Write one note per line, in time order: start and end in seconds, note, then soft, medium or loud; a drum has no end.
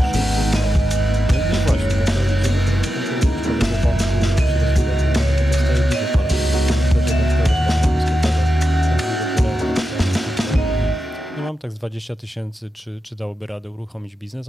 0.00 1.27 G#3 medium
0.00 10.55 B3 medium
0.00 1.27 D#4 medium
0.00 1.27 B4 medium
0.00 0.50 F#5 loud
0.13 1.26 G#1 loud
0.13 0.31 D#3 medium
0.13 0.32 G#3 medium
0.13 0.32 B3 medium
0.13 0.32 C#4 medium
0.13 open hi-hat medium
0.13 maracas medium
0.36 0.55 D#3 medium
0.36 0.55 G#3 medium
0.36 0.56 B3 medium
0.36 0.56 D#4 loud
0.36 maracas soft
0.52 1.32 D#5 loud
0.52 snare loud
0.52 ride medium
0.52 maracas medium
0.75 kick loud
0.75 maracas soft
0.91 ride medium
0.91 maracas loud
1.14 maracas soft
1.29 2.81 F#1 loud
1.29 4.35 F#3 medium
1.29 4.35 E4 medium
1.29 4.35 A#4 medium
1.29 kick loud
1.29 ride medium
1.29 maracas medium
1.33 1.68 D#5 loud
1.52 snare medium
1.52 maracas soft
1.67 1.92 G#3 medium
1.67 1.93 A#3 medium
1.67 1.93 C#4 medium
1.67 1.93 E4 medium
1.67 2.42 C#5 medium
1.67 kick loud
1.67 ride medium
1.67 maracas medium
1.90 ride soft
1.90 maracas soft
2.06 snare loud
2.06 ride loud
2.06 maracas medium
2.28 maracas soft
2.44 ride medium
2.44 maracas medium
2.67 maracas soft
2.83 ride medium
2.83 maracas medium
3.06 maracas soft
3.21 3.39 G#3 medium
3.21 3.39 A#3 medium
3.21 3.40 C#4 medium
3.21 3.40 D#4 medium
3.21 kick loud
3.21 ride medium
3.21 maracas medium
3.43 3.63 G#3 medium
3.43 3.63 A#3 medium
3.43 3.64 C#4 medium
3.43 3.64 E4 loud
3.43 maracas soft
3.60 4.35 F#1 loud
3.60 4.41 E5 medium
3.60 snare loud
3.60 ride medium
3.60 maracas soft
3.83 kick loud
3.83 maracas soft
3.99 snare medium
3.99 ride medium
3.99 maracas medium
4.21 snare soft
4.21 maracas soft
4.37 5.88 C#2 loud
4.37 7.43 B3 medium
4.37 10.50 F#4 medium
4.37 7.43 C#5 medium
4.37 5.18 D#5 loud
4.37 kick loud
4.37 ride medium
4.37 maracas medium
4.59 maracas soft
4.75 5.00 G#3 medium
4.75 5.00 B3 medium
4.75 5.00 D#4 medium
4.75 5.01 F#4 medium
4.75 kick medium
4.75 ride medium
4.75 maracas medium
4.99 maracas soft
5.14 5.95 C#5 medium
5.14 snare loud
5.14 ride medium
5.14 maracas medium
5.37 ride soft
5.37 maracas soft
5.52 ride medium
5.52 maracas medium
5.75 ride soft
5.75 maracas soft
5.91 7.12 D#5 loud
5.91 ride medium
5.91 maracas medium
6.13 kick loud
6.13 maracas soft
6.29 7.42 C#2 loud
6.29 6.47 G#3 medium
6.29 6.47 B3 medium
6.29 6.47 D#4 medium
6.29 6.48 F#4 medium
6.29 open hi-hat medium
6.29 maracas medium
6.52 6.70 G#3 medium
6.52 6.71 B3 medium
6.52 6.71 D#4 medium
6.52 6.72 F#4 loud
6.52 maracas soft
6.68 snare loud
6.68 ride medium
6.68 maracas medium
6.91 kick loud
6.91 maracas soft
7.07 7.45 E5 medium
7.07 ride medium
7.07 maracas loud
7.30 maracas soft
7.45 8.96 D#2 loud
7.45 10.51 C#4 medium
7.45 10.51 D#5 medium
7.45 9.74 F#5 loud
7.45 kick loud
7.45 ride loud
7.45 maracas soft
7.68 snare medium
7.68 maracas soft
7.82 8.07 A#3 medium
7.82 8.08 C#4 medium
7.82 8.08 D#4 medium
7.82 8.08 F#4 medium
7.82 kick loud
7.82 ride medium
7.82 maracas medium
8.06 ride soft
8.06 maracas soft
8.23 snare loud
8.23 ride medium
8.23 maracas medium
8.45 maracas soft
8.61 ride medium
8.61 maracas medium
8.83 maracas soft
8.98 ride loud
8.98 maracas soft
9.21 maracas soft
9.37 9.54 A#3 medium
9.37 9.55 C#4 medium
9.37 9.55 D#4 medium
9.37 9.55 F#4 medium
9.37 kick medium
9.37 ride medium
9.37 maracas medium
9.59 9.78 A#3 medium
9.59 9.79 C#4 medium
9.59 9.79 D#4 medium
9.59 9.79 F#4 loud
9.59 maracas soft
9.76 snare loud
9.76 ride medium
9.76 maracas soft
9.98 10.13 F#2 medium
9.98 snare loud
9.98 ride medium
9.98 maracas soft
10.13 snare loud
10.13 ride medium
10.13 maracas medium
10.36 snare loud
10.36 ride medium
10.36 maracas soft
10.50 10.89 G#1 loud
10.50 10.81 D#3 medium
10.50 10.83 G#3 medium
10.50 kick loud
10.55 10.84 B3 medium
10.55 10.85 D#4 medium
10.55 10.90 D#5 medium